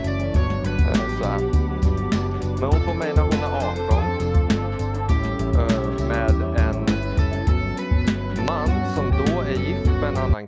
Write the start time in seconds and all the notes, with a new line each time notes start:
Already playing: E3 A3 C#4 F#4 E5 A5 C#6
0.04 F#1 D5, closed hi-hat, tambourine
0.19 E3 A3 C#4, closed hi-hat
0.34 G1 G2 F#3 B3 D4 G4 C#5 F#5 B5 D6, kick, closed hi-hat, tambourine
0.50 snare
0.64 G1 G2 F#3 B3 D4 B4, closed hi-hat
0.79 kick, closed hi-hat
0.94 A1 G2 F#3 B3 D4 G4, snare, closed hi-hat, tambourine
1.09 closed hi-hat
1.23 B1 G2 F#3 B3 D4, closed hi-hat, tambourine
1.38 F#3 B3 D4, closed hi-hat
1.53 D2, kick, closed hi-hat, tambourine
1.67 F#3 B3 D4
1.82 G1 G2 F#3 B3 D4, kick, closed hi-hat, tambourine
1.97 closed hi-hat
2.12 F#1 G2 F#3 B3 D4, snare, closed hi-hat, tambourine
2.28 F#3 B3 D4
2.42 F#1, closed hi-hat, tambourine
2.57 F#3 B3 D4, closed hi-hat
2.71 F1 F3 C4 D4 A4 F5 C6, kick, closed hi-hat, tambourine
2.88 snare
3.01 F3 C4 D4 A4, closed hi-hat, tambourine
3.16 F1, kick, closed hi-hat
3.31 F3 C4 D4 A4 B4, snare, closed hi-hat, tambourine
3.46 closed hi-hat
3.60 F3 C4 D4 A4 C5, closed hi-hat, tambourine
3.75 C4 D4 A4, closed hi-hat
3.91 F2 A4, kick, closed hi-hat, tambourine
4.05 C4 D4 A4
4.19 F1 F3 C4 D4 A4, closed hi-hat, tambourine
4.35 kick, closed hi-hat
4.49 G1 F3 C4 D4 A4, snare, closed hi-hat, tambourine
4.64 C4 D4 A4
4.79 G1, closed hi-hat, tambourine
4.94 C4 D4 A4, closed hi-hat
5.09 A1 A2 G3 C#4 E4 G4 G5 C#6 E6, kick, closed hi-hat, tambourine
5.24 snare, closed hi-hat
5.38 A1 A2 G3 C#4 E4, closed hi-hat
5.53 kick, closed hi-hat
5.68 B1 A2 G3 C#4 E4, snare, closed hi-hat, tambourine
5.84 closed hi-hat
5.97 C#2 A2 G3 C#4 E4, closed hi-hat, tambourine
6.12 G3 C#4 E4, closed hi-hat
6.28 E2, kick, closed hi-hat, tambourine
6.42 G3 C#4 E4
6.57 A1 A2 G3 C#4 E4, kick, closed hi-hat, tambourine
6.73 closed hi-hat
6.87 G1 A2 G3 C#4 E4 B4, snare, closed hi-hat, tambourine
7.01 G3 C#4 E4, closed hi-hat
7.17 F#1 A4, kick, closed hi-hat, tambourine
7.31 G3 C#4 E4, closed hi-hat
7.47 G1 G2 F#3 B3 C#4 A4, kick, closed hi-hat
7.75 G2 F#3 B3 C#4 B4, closed hi-hat
7.91 G1 F#3 B3 C#4, kick
8.04 G2 F#3 B3 C#4, snare, closed hi-hat
8.36 A4, closed hi-hat
8.50 F#3 B3 C#4
8.66 G2 F#4, kick, closed hi-hat
8.80 F#3 B3 C#4
8.95 G1 G2 F#3 B3 C#4, closed hi-hat
9.10 F#3 B3 C#4 G4, kick
9.25 A1 G2 F#3 B3 C#4, snare, closed hi-hat
9.54 F#1 G2 F#3 B3 C#4 A4, closed hi-hat
9.70 F#3 B3 C#4
9.85 G1 G2 F#3 B3 C#4 F#4, kick, closed hi-hat
10.14 G1 G2 F#3 B3 C#4 G4, closed hi-hat
10.29 B3 C#4, kick